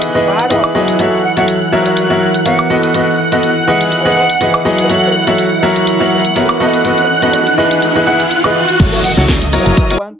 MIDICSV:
0, 0, Header, 1, 9, 480
1, 0, Start_track
1, 0, Tempo, 487805
1, 977, Time_signature, 4, 2, 24, 8
1, 9825, End_track
2, 0, Start_track
2, 0, Title_t, "String machine"
2, 0, Program_c, 0, 50
2, 0, Note_on_c, 0, 78, 84
2, 0, Note_on_c, 0, 90, 80
2, 964, Note_off_c, 0, 78, 0
2, 965, Note_off_c, 0, 90, 0
2, 976, Note_on_c, 0, 78, 84
2, 977, Note_on_c, 0, 90, 85
2, 8658, Note_on_c, 0, 75, 91
2, 8658, Note_on_c, 0, 87, 90
2, 8667, Note_off_c, 0, 78, 0
2, 8667, Note_off_c, 0, 90, 0
2, 9825, Note_off_c, 0, 75, 0
2, 9825, Note_off_c, 0, 87, 0
2, 9825, End_track
3, 0, Start_track
3, 0, Title_t, "Ambient pad"
3, 0, Program_c, 1, 92
3, 0, Note_on_c, 1, 64, 81
3, 1272, Note_on_c, 1, 78, 83
3, 2657, Note_off_c, 1, 64, 0
3, 3049, Note_off_c, 1, 78, 0
3, 3617, Note_on_c, 1, 64, 75
3, 3728, Note_on_c, 1, 80, 77
3, 5109, Note_on_c, 1, 78, 91
3, 5209, Note_off_c, 1, 80, 0
3, 6497, Note_off_c, 1, 64, 0
3, 6888, Note_off_c, 1, 78, 0
3, 9825, End_track
4, 0, Start_track
4, 0, Title_t, "Flute"
4, 0, Program_c, 2, 73
4, 1217, Note_on_c, 2, 78, 83
4, 1300, Note_off_c, 2, 78, 0
4, 1348, Note_on_c, 2, 78, 75
4, 1418, Note_off_c, 2, 78, 0
4, 2416, Note_on_c, 2, 78, 88
4, 2708, Note_off_c, 2, 78, 0
4, 3617, Note_on_c, 2, 78, 89
4, 3754, Note_off_c, 2, 78, 0
4, 3988, Note_on_c, 2, 78, 90
4, 4467, Note_off_c, 2, 78, 0
4, 8897, Note_on_c, 2, 78, 90
4, 8980, Note_off_c, 2, 78, 0
4, 9028, Note_on_c, 2, 78, 76
4, 9098, Note_off_c, 2, 78, 0
4, 9825, End_track
5, 0, Start_track
5, 0, Title_t, "Grand piano"
5, 0, Program_c, 3, 0
5, 0, Note_on_c, 3, 52, 93
5, 0, Note_on_c, 3, 64, 86
5, 0, Note_on_c, 3, 68, 85
5, 0, Note_on_c, 3, 71, 88
5, 0, Note_on_c, 3, 75, 106
5, 116, Note_off_c, 3, 52, 0
5, 116, Note_off_c, 3, 64, 0
5, 116, Note_off_c, 3, 68, 0
5, 116, Note_off_c, 3, 71, 0
5, 116, Note_off_c, 3, 75, 0
5, 147, Note_on_c, 3, 52, 81
5, 147, Note_on_c, 3, 64, 72
5, 147, Note_on_c, 3, 68, 74
5, 147, Note_on_c, 3, 71, 73
5, 147, Note_on_c, 3, 75, 88
5, 334, Note_off_c, 3, 52, 0
5, 334, Note_off_c, 3, 64, 0
5, 334, Note_off_c, 3, 68, 0
5, 334, Note_off_c, 3, 71, 0
5, 334, Note_off_c, 3, 75, 0
5, 497, Note_on_c, 3, 52, 72
5, 497, Note_on_c, 3, 64, 65
5, 497, Note_on_c, 3, 68, 66
5, 497, Note_on_c, 3, 71, 64
5, 497, Note_on_c, 3, 75, 79
5, 692, Note_off_c, 3, 52, 0
5, 692, Note_off_c, 3, 64, 0
5, 692, Note_off_c, 3, 68, 0
5, 692, Note_off_c, 3, 71, 0
5, 692, Note_off_c, 3, 75, 0
5, 737, Note_on_c, 3, 54, 89
5, 737, Note_on_c, 3, 64, 80
5, 737, Note_on_c, 3, 68, 87
5, 737, Note_on_c, 3, 71, 85
5, 737, Note_on_c, 3, 75, 98
5, 932, Note_off_c, 3, 54, 0
5, 932, Note_off_c, 3, 64, 0
5, 932, Note_off_c, 3, 68, 0
5, 932, Note_off_c, 3, 71, 0
5, 932, Note_off_c, 3, 75, 0
5, 977, Note_on_c, 3, 54, 72
5, 977, Note_on_c, 3, 66, 65
5, 977, Note_on_c, 3, 69, 66
5, 977, Note_on_c, 3, 73, 64
5, 977, Note_on_c, 3, 76, 82
5, 1172, Note_off_c, 3, 54, 0
5, 1172, Note_off_c, 3, 66, 0
5, 1172, Note_off_c, 3, 69, 0
5, 1172, Note_off_c, 3, 73, 0
5, 1172, Note_off_c, 3, 76, 0
5, 1347, Note_on_c, 3, 54, 76
5, 1347, Note_on_c, 3, 66, 70
5, 1347, Note_on_c, 3, 69, 70
5, 1347, Note_on_c, 3, 73, 72
5, 1347, Note_on_c, 3, 76, 82
5, 1534, Note_off_c, 3, 54, 0
5, 1534, Note_off_c, 3, 66, 0
5, 1534, Note_off_c, 3, 69, 0
5, 1534, Note_off_c, 3, 73, 0
5, 1534, Note_off_c, 3, 76, 0
5, 1697, Note_on_c, 3, 54, 95
5, 1697, Note_on_c, 3, 66, 85
5, 1697, Note_on_c, 3, 70, 85
5, 1697, Note_on_c, 3, 73, 85
5, 1697, Note_on_c, 3, 76, 105
5, 2036, Note_off_c, 3, 54, 0
5, 2036, Note_off_c, 3, 66, 0
5, 2036, Note_off_c, 3, 70, 0
5, 2036, Note_off_c, 3, 73, 0
5, 2036, Note_off_c, 3, 76, 0
5, 2067, Note_on_c, 3, 54, 80
5, 2067, Note_on_c, 3, 66, 73
5, 2067, Note_on_c, 3, 70, 77
5, 2067, Note_on_c, 3, 73, 75
5, 2067, Note_on_c, 3, 76, 89
5, 2254, Note_off_c, 3, 54, 0
5, 2254, Note_off_c, 3, 66, 0
5, 2254, Note_off_c, 3, 70, 0
5, 2254, Note_off_c, 3, 73, 0
5, 2254, Note_off_c, 3, 76, 0
5, 2417, Note_on_c, 3, 59, 72
5, 2417, Note_on_c, 3, 66, 66
5, 2417, Note_on_c, 3, 70, 65
5, 2417, Note_on_c, 3, 73, 65
5, 2417, Note_on_c, 3, 76, 79
5, 2612, Note_off_c, 3, 59, 0
5, 2612, Note_off_c, 3, 66, 0
5, 2612, Note_off_c, 3, 70, 0
5, 2612, Note_off_c, 3, 73, 0
5, 2612, Note_off_c, 3, 76, 0
5, 2657, Note_on_c, 3, 59, 90
5, 2657, Note_on_c, 3, 66, 84
5, 2657, Note_on_c, 3, 69, 85
5, 2657, Note_on_c, 3, 71, 83
5, 2657, Note_on_c, 3, 75, 102
5, 2852, Note_off_c, 3, 59, 0
5, 2852, Note_off_c, 3, 66, 0
5, 2852, Note_off_c, 3, 69, 0
5, 2852, Note_off_c, 3, 71, 0
5, 2852, Note_off_c, 3, 75, 0
5, 2897, Note_on_c, 3, 59, 73
5, 2897, Note_on_c, 3, 66, 68
5, 2897, Note_on_c, 3, 69, 67
5, 2897, Note_on_c, 3, 71, 65
5, 2897, Note_on_c, 3, 75, 80
5, 3092, Note_off_c, 3, 59, 0
5, 3092, Note_off_c, 3, 66, 0
5, 3092, Note_off_c, 3, 69, 0
5, 3092, Note_off_c, 3, 71, 0
5, 3092, Note_off_c, 3, 75, 0
5, 3267, Note_on_c, 3, 59, 79
5, 3267, Note_on_c, 3, 66, 71
5, 3267, Note_on_c, 3, 69, 70
5, 3267, Note_on_c, 3, 71, 70
5, 3268, Note_on_c, 3, 75, 84
5, 3454, Note_off_c, 3, 59, 0
5, 3454, Note_off_c, 3, 66, 0
5, 3454, Note_off_c, 3, 69, 0
5, 3454, Note_off_c, 3, 71, 0
5, 3454, Note_off_c, 3, 75, 0
5, 3617, Note_on_c, 3, 52, 94
5, 3617, Note_on_c, 3, 64, 89
5, 3617, Note_on_c, 3, 68, 89
5, 3617, Note_on_c, 3, 71, 86
5, 3617, Note_on_c, 3, 75, 104
5, 3956, Note_off_c, 3, 52, 0
5, 3956, Note_off_c, 3, 64, 0
5, 3956, Note_off_c, 3, 68, 0
5, 3956, Note_off_c, 3, 71, 0
5, 3956, Note_off_c, 3, 75, 0
5, 3987, Note_on_c, 3, 52, 81
5, 3987, Note_on_c, 3, 64, 75
5, 3987, Note_on_c, 3, 68, 75
5, 3987, Note_on_c, 3, 71, 75
5, 3987, Note_on_c, 3, 75, 90
5, 4174, Note_off_c, 3, 52, 0
5, 4174, Note_off_c, 3, 64, 0
5, 4174, Note_off_c, 3, 68, 0
5, 4174, Note_off_c, 3, 71, 0
5, 4174, Note_off_c, 3, 75, 0
5, 4336, Note_on_c, 3, 52, 70
5, 4336, Note_on_c, 3, 68, 66
5, 4336, Note_on_c, 3, 75, 81
5, 4337, Note_on_c, 3, 64, 69
5, 4337, Note_on_c, 3, 71, 67
5, 4532, Note_off_c, 3, 52, 0
5, 4532, Note_off_c, 3, 64, 0
5, 4532, Note_off_c, 3, 68, 0
5, 4532, Note_off_c, 3, 71, 0
5, 4532, Note_off_c, 3, 75, 0
5, 4576, Note_on_c, 3, 68, 86
5, 4577, Note_on_c, 3, 54, 91
5, 4577, Note_on_c, 3, 64, 81
5, 4577, Note_on_c, 3, 71, 87
5, 4577, Note_on_c, 3, 75, 105
5, 4772, Note_off_c, 3, 54, 0
5, 4772, Note_off_c, 3, 64, 0
5, 4772, Note_off_c, 3, 68, 0
5, 4772, Note_off_c, 3, 71, 0
5, 4772, Note_off_c, 3, 75, 0
5, 4817, Note_on_c, 3, 54, 73
5, 4817, Note_on_c, 3, 66, 69
5, 4817, Note_on_c, 3, 69, 67
5, 4817, Note_on_c, 3, 73, 67
5, 4817, Note_on_c, 3, 76, 82
5, 5012, Note_off_c, 3, 54, 0
5, 5012, Note_off_c, 3, 66, 0
5, 5012, Note_off_c, 3, 69, 0
5, 5012, Note_off_c, 3, 73, 0
5, 5012, Note_off_c, 3, 76, 0
5, 5187, Note_on_c, 3, 54, 74
5, 5187, Note_on_c, 3, 66, 73
5, 5187, Note_on_c, 3, 69, 68
5, 5187, Note_on_c, 3, 73, 71
5, 5187, Note_on_c, 3, 76, 87
5, 5374, Note_off_c, 3, 54, 0
5, 5374, Note_off_c, 3, 66, 0
5, 5374, Note_off_c, 3, 69, 0
5, 5374, Note_off_c, 3, 73, 0
5, 5374, Note_off_c, 3, 76, 0
5, 5537, Note_on_c, 3, 54, 93
5, 5537, Note_on_c, 3, 66, 84
5, 5537, Note_on_c, 3, 70, 90
5, 5537, Note_on_c, 3, 73, 87
5, 5537, Note_on_c, 3, 76, 107
5, 5876, Note_off_c, 3, 54, 0
5, 5876, Note_off_c, 3, 66, 0
5, 5876, Note_off_c, 3, 70, 0
5, 5876, Note_off_c, 3, 73, 0
5, 5876, Note_off_c, 3, 76, 0
5, 5907, Note_on_c, 3, 54, 86
5, 5907, Note_on_c, 3, 66, 76
5, 5907, Note_on_c, 3, 70, 73
5, 5907, Note_on_c, 3, 73, 73
5, 5907, Note_on_c, 3, 76, 94
5, 6094, Note_off_c, 3, 54, 0
5, 6094, Note_off_c, 3, 66, 0
5, 6094, Note_off_c, 3, 70, 0
5, 6094, Note_off_c, 3, 73, 0
5, 6094, Note_off_c, 3, 76, 0
5, 6257, Note_on_c, 3, 59, 70
5, 6257, Note_on_c, 3, 66, 70
5, 6257, Note_on_c, 3, 70, 69
5, 6257, Note_on_c, 3, 73, 70
5, 6257, Note_on_c, 3, 76, 79
5, 6452, Note_off_c, 3, 59, 0
5, 6452, Note_off_c, 3, 66, 0
5, 6452, Note_off_c, 3, 70, 0
5, 6452, Note_off_c, 3, 73, 0
5, 6452, Note_off_c, 3, 76, 0
5, 6497, Note_on_c, 3, 59, 89
5, 6497, Note_on_c, 3, 66, 86
5, 6497, Note_on_c, 3, 69, 82
5, 6497, Note_on_c, 3, 71, 84
5, 6497, Note_on_c, 3, 75, 102
5, 6692, Note_off_c, 3, 59, 0
5, 6692, Note_off_c, 3, 66, 0
5, 6692, Note_off_c, 3, 69, 0
5, 6692, Note_off_c, 3, 71, 0
5, 6692, Note_off_c, 3, 75, 0
5, 6737, Note_on_c, 3, 59, 73
5, 6737, Note_on_c, 3, 66, 68
5, 6737, Note_on_c, 3, 69, 68
5, 6737, Note_on_c, 3, 71, 69
5, 6737, Note_on_c, 3, 75, 82
5, 6932, Note_off_c, 3, 59, 0
5, 6932, Note_off_c, 3, 66, 0
5, 6932, Note_off_c, 3, 69, 0
5, 6932, Note_off_c, 3, 71, 0
5, 6932, Note_off_c, 3, 75, 0
5, 7107, Note_on_c, 3, 59, 76
5, 7107, Note_on_c, 3, 66, 70
5, 7107, Note_on_c, 3, 69, 68
5, 7107, Note_on_c, 3, 71, 72
5, 7107, Note_on_c, 3, 75, 85
5, 7294, Note_off_c, 3, 59, 0
5, 7294, Note_off_c, 3, 66, 0
5, 7294, Note_off_c, 3, 69, 0
5, 7294, Note_off_c, 3, 71, 0
5, 7294, Note_off_c, 3, 75, 0
5, 7456, Note_on_c, 3, 64, 88
5, 7457, Note_on_c, 3, 52, 96
5, 7457, Note_on_c, 3, 68, 85
5, 7457, Note_on_c, 3, 71, 88
5, 7457, Note_on_c, 3, 75, 105
5, 7795, Note_off_c, 3, 64, 0
5, 7796, Note_off_c, 3, 52, 0
5, 7796, Note_off_c, 3, 68, 0
5, 7796, Note_off_c, 3, 71, 0
5, 7796, Note_off_c, 3, 75, 0
5, 7827, Note_on_c, 3, 52, 81
5, 7827, Note_on_c, 3, 64, 77
5, 7827, Note_on_c, 3, 68, 75
5, 7827, Note_on_c, 3, 71, 77
5, 7827, Note_on_c, 3, 75, 90
5, 7915, Note_off_c, 3, 52, 0
5, 7915, Note_off_c, 3, 64, 0
5, 7915, Note_off_c, 3, 68, 0
5, 7915, Note_off_c, 3, 71, 0
5, 7915, Note_off_c, 3, 75, 0
5, 7937, Note_on_c, 3, 52, 92
5, 7937, Note_on_c, 3, 64, 79
5, 7937, Note_on_c, 3, 68, 80
5, 7937, Note_on_c, 3, 71, 81
5, 7937, Note_on_c, 3, 78, 103
5, 8066, Note_off_c, 3, 52, 0
5, 8066, Note_off_c, 3, 64, 0
5, 8066, Note_off_c, 3, 68, 0
5, 8066, Note_off_c, 3, 71, 0
5, 8066, Note_off_c, 3, 78, 0
5, 8306, Note_on_c, 3, 75, 94
5, 8307, Note_on_c, 3, 52, 84
5, 8307, Note_on_c, 3, 64, 77
5, 8307, Note_on_c, 3, 68, 76
5, 8307, Note_on_c, 3, 71, 76
5, 8416, Note_off_c, 3, 52, 0
5, 8416, Note_off_c, 3, 64, 0
5, 8416, Note_off_c, 3, 68, 0
5, 8416, Note_off_c, 3, 71, 0
5, 8416, Note_off_c, 3, 75, 0
5, 8657, Note_on_c, 3, 54, 79
5, 8657, Note_on_c, 3, 64, 69
5, 8657, Note_on_c, 3, 66, 72
5, 8657, Note_on_c, 3, 69, 74
5, 8657, Note_on_c, 3, 73, 88
5, 8852, Note_off_c, 3, 54, 0
5, 8852, Note_off_c, 3, 64, 0
5, 8852, Note_off_c, 3, 66, 0
5, 8852, Note_off_c, 3, 69, 0
5, 8852, Note_off_c, 3, 73, 0
5, 9026, Note_on_c, 3, 66, 74
5, 9026, Note_on_c, 3, 69, 75
5, 9027, Note_on_c, 3, 54, 83
5, 9027, Note_on_c, 3, 64, 75
5, 9027, Note_on_c, 3, 73, 90
5, 9214, Note_off_c, 3, 54, 0
5, 9214, Note_off_c, 3, 64, 0
5, 9214, Note_off_c, 3, 66, 0
5, 9214, Note_off_c, 3, 69, 0
5, 9214, Note_off_c, 3, 73, 0
5, 9376, Note_on_c, 3, 54, 106
5, 9377, Note_on_c, 3, 64, 95
5, 9377, Note_on_c, 3, 66, 92
5, 9377, Note_on_c, 3, 70, 97
5, 9377, Note_on_c, 3, 73, 112
5, 9715, Note_off_c, 3, 54, 0
5, 9716, Note_off_c, 3, 64, 0
5, 9716, Note_off_c, 3, 66, 0
5, 9716, Note_off_c, 3, 70, 0
5, 9716, Note_off_c, 3, 73, 0
5, 9746, Note_on_c, 3, 54, 88
5, 9746, Note_on_c, 3, 64, 78
5, 9746, Note_on_c, 3, 66, 81
5, 9746, Note_on_c, 3, 70, 82
5, 9746, Note_on_c, 3, 73, 97
5, 9825, Note_off_c, 3, 54, 0
5, 9825, Note_off_c, 3, 64, 0
5, 9825, Note_off_c, 3, 66, 0
5, 9825, Note_off_c, 3, 70, 0
5, 9825, Note_off_c, 3, 73, 0
5, 9825, End_track
6, 0, Start_track
6, 0, Title_t, "FM bass"
6, 0, Program_c, 4, 39
6, 8657, Note_on_c, 4, 30, 99
6, 8739, Note_off_c, 4, 30, 0
6, 9026, Note_on_c, 4, 37, 101
6, 9429, Note_off_c, 4, 37, 0
6, 9507, Note_on_c, 4, 30, 87
6, 9576, Note_off_c, 4, 30, 0
6, 9825, End_track
7, 0, Start_track
7, 0, Title_t, "Impact"
7, 0, Program_c, 5, 103
7, 8657, Note_on_c, 5, 60, 82
7, 9825, Note_off_c, 5, 60, 0
7, 9825, End_track
8, 0, Start_track
8, 0, Title_t, "Riser"
8, 0, Program_c, 6, 103
8, 4817, Note_on_c, 6, 60, 73
8, 8657, Note_off_c, 6, 60, 0
8, 9825, End_track
9, 0, Start_track
9, 0, Title_t, "Drums"
9, 16, Note_on_c, 9, 42, 59
9, 115, Note_off_c, 9, 42, 0
9, 386, Note_on_c, 9, 42, 46
9, 484, Note_off_c, 9, 42, 0
9, 496, Note_on_c, 9, 42, 59
9, 594, Note_off_c, 9, 42, 0
9, 627, Note_on_c, 9, 42, 31
9, 627, Note_on_c, 9, 76, 70
9, 725, Note_off_c, 9, 42, 0
9, 725, Note_off_c, 9, 76, 0
9, 866, Note_on_c, 9, 42, 46
9, 965, Note_off_c, 9, 42, 0
9, 976, Note_on_c, 9, 42, 62
9, 1074, Note_off_c, 9, 42, 0
9, 1346, Note_on_c, 9, 42, 47
9, 1444, Note_off_c, 9, 42, 0
9, 1456, Note_on_c, 9, 42, 59
9, 1555, Note_off_c, 9, 42, 0
9, 1826, Note_on_c, 9, 42, 47
9, 1925, Note_off_c, 9, 42, 0
9, 1937, Note_on_c, 9, 42, 57
9, 2035, Note_off_c, 9, 42, 0
9, 2307, Note_on_c, 9, 42, 45
9, 2405, Note_off_c, 9, 42, 0
9, 2417, Note_on_c, 9, 42, 61
9, 2515, Note_off_c, 9, 42, 0
9, 2547, Note_on_c, 9, 42, 32
9, 2547, Note_on_c, 9, 76, 72
9, 2646, Note_off_c, 9, 42, 0
9, 2646, Note_off_c, 9, 76, 0
9, 2787, Note_on_c, 9, 42, 47
9, 2886, Note_off_c, 9, 42, 0
9, 2897, Note_on_c, 9, 42, 62
9, 2995, Note_off_c, 9, 42, 0
9, 3267, Note_on_c, 9, 42, 50
9, 3366, Note_off_c, 9, 42, 0
9, 3377, Note_on_c, 9, 42, 61
9, 3475, Note_off_c, 9, 42, 0
9, 3747, Note_on_c, 9, 42, 49
9, 3845, Note_off_c, 9, 42, 0
9, 3857, Note_on_c, 9, 42, 60
9, 3955, Note_off_c, 9, 42, 0
9, 4227, Note_on_c, 9, 42, 46
9, 4326, Note_off_c, 9, 42, 0
9, 4337, Note_on_c, 9, 42, 61
9, 4436, Note_off_c, 9, 42, 0
9, 4467, Note_on_c, 9, 42, 34
9, 4467, Note_on_c, 9, 76, 75
9, 4566, Note_off_c, 9, 42, 0
9, 4566, Note_off_c, 9, 76, 0
9, 4708, Note_on_c, 9, 42, 47
9, 4806, Note_off_c, 9, 42, 0
9, 4817, Note_on_c, 9, 42, 65
9, 4916, Note_off_c, 9, 42, 0
9, 5187, Note_on_c, 9, 42, 49
9, 5286, Note_off_c, 9, 42, 0
9, 5298, Note_on_c, 9, 42, 65
9, 5396, Note_off_c, 9, 42, 0
9, 5667, Note_on_c, 9, 42, 51
9, 5766, Note_off_c, 9, 42, 0
9, 5777, Note_on_c, 9, 42, 63
9, 5876, Note_off_c, 9, 42, 0
9, 6147, Note_on_c, 9, 42, 52
9, 6245, Note_off_c, 9, 42, 0
9, 6257, Note_on_c, 9, 42, 63
9, 6356, Note_off_c, 9, 42, 0
9, 6387, Note_on_c, 9, 42, 35
9, 6387, Note_on_c, 9, 76, 79
9, 6486, Note_off_c, 9, 42, 0
9, 6486, Note_off_c, 9, 76, 0
9, 6628, Note_on_c, 9, 42, 50
9, 6726, Note_off_c, 9, 42, 0
9, 6737, Note_on_c, 9, 42, 68
9, 6836, Note_off_c, 9, 42, 0
9, 6867, Note_on_c, 9, 42, 37
9, 6966, Note_off_c, 9, 42, 0
9, 7107, Note_on_c, 9, 42, 49
9, 7205, Note_off_c, 9, 42, 0
9, 7217, Note_on_c, 9, 42, 66
9, 7315, Note_off_c, 9, 42, 0
9, 7347, Note_on_c, 9, 42, 35
9, 7445, Note_off_c, 9, 42, 0
9, 7587, Note_on_c, 9, 42, 53
9, 7686, Note_off_c, 9, 42, 0
9, 7698, Note_on_c, 9, 42, 66
9, 7796, Note_off_c, 9, 42, 0
9, 8067, Note_on_c, 9, 42, 50
9, 8165, Note_off_c, 9, 42, 0
9, 8177, Note_on_c, 9, 42, 66
9, 8275, Note_off_c, 9, 42, 0
9, 8307, Note_on_c, 9, 42, 36
9, 8307, Note_on_c, 9, 76, 75
9, 8405, Note_off_c, 9, 42, 0
9, 8405, Note_off_c, 9, 76, 0
9, 8547, Note_on_c, 9, 42, 52
9, 8645, Note_off_c, 9, 42, 0
9, 8657, Note_on_c, 9, 36, 120
9, 8657, Note_on_c, 9, 42, 84
9, 8657, Note_on_c, 9, 49, 109
9, 8755, Note_off_c, 9, 42, 0
9, 8755, Note_off_c, 9, 49, 0
9, 8756, Note_off_c, 9, 36, 0
9, 8787, Note_on_c, 9, 42, 56
9, 8885, Note_off_c, 9, 42, 0
9, 8896, Note_on_c, 9, 46, 104
9, 8995, Note_off_c, 9, 46, 0
9, 9136, Note_on_c, 9, 38, 126
9, 9136, Note_on_c, 9, 42, 86
9, 9137, Note_on_c, 9, 36, 119
9, 9234, Note_off_c, 9, 38, 0
9, 9235, Note_off_c, 9, 42, 0
9, 9236, Note_off_c, 9, 36, 0
9, 9266, Note_on_c, 9, 42, 54
9, 9364, Note_off_c, 9, 42, 0
9, 9376, Note_on_c, 9, 46, 94
9, 9474, Note_off_c, 9, 46, 0
9, 9506, Note_on_c, 9, 42, 39
9, 9605, Note_off_c, 9, 42, 0
9, 9616, Note_on_c, 9, 42, 78
9, 9617, Note_on_c, 9, 36, 117
9, 9714, Note_off_c, 9, 42, 0
9, 9715, Note_off_c, 9, 36, 0
9, 9746, Note_on_c, 9, 42, 55
9, 9825, Note_off_c, 9, 42, 0
9, 9825, End_track
0, 0, End_of_file